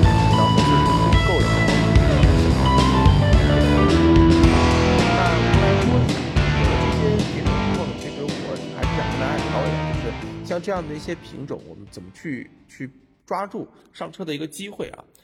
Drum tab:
CC |----------------|----------------|x---------------|----------------|
RD |----------------|----------------|--x-x-x-x-x-x-x-|x-x-x-x-x-x-x-x-|
HH |o-o-o-o-o-o-o-o-|o-o-o-o-o-o-----|----------------|----------------|
SD |-o--o-------o--o|-o--o-------o--o|----oo------o---|----o-------o---|
BD |o-------o-----o-|o-----o-o-----o-|o-------o-----o-|o-----o---------|

CC |----------------|----------------|
RD |x-x-x-x-x-x-x-x-|x-x-x-x---------|
HH |----------------|----------------|
SD |----o-------o---|----oo--oo-oo-oo|
BD |o-------o-----o-|o-----o---------|